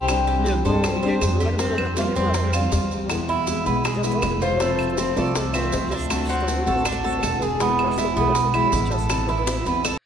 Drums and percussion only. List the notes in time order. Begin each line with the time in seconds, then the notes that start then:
0.08 high bongo, claves, maracas
0.28 high bongo
0.46 high bongo, maracas
0.65 high bongo, maracas
0.84 high bongo, claves, maracas
1.03 high bongo
1.21 high bongo, low bongo, claves, maracas
1.40 maracas
1.59 high bongo, maracas
1.78 high bongo, claves
1.97 high bongo, maracas
2.15 high bongo, maracas
2.34 high bongo, maracas
2.53 high bongo, claves, maracas
2.72 high bongo, low bongo, maracas
2.91 maracas
3.10 high bongo, claves, maracas
3.28 high bongo
3.47 high bongo, maracas
3.66 high bongo, maracas
3.85 high bongo, claves, maracas
4.03 high bongo, maracas
4.22 high bongo, low bongo, claves, maracas
4.41 maracas
4.60 high bongo, maracas
4.79 high bongo, claves
4.98 high bongo, maracas
5.17 high bongo, maracas
5.35 high bongo, maracas
5.54 high bongo, claves, maracas
5.72 high bongo, low bongo, maracas
5.92 maracas
6.10 high bongo, claves, maracas
6.30 high bongo
6.48 high bongo, maracas
6.67 high bongo, maracas
6.85 high bongo, claves, maracas
7.05 high bongo
7.23 high bongo, low bongo, claves, maracas
7.42 maracas
7.60 high bongo, maracas
7.79 high bongo, claves
7.98 high bongo, maracas
8.16 high bongo, maracas
8.35 high bongo, maracas
8.54 high bongo, claves
8.72 high bongo, low bongo, maracas
8.91 maracas
9.10 high bongo, claves, maracas
9.29 high bongo
9.47 high bongo, maracas
9.66 maracas
9.85 low bongo, claves, maracas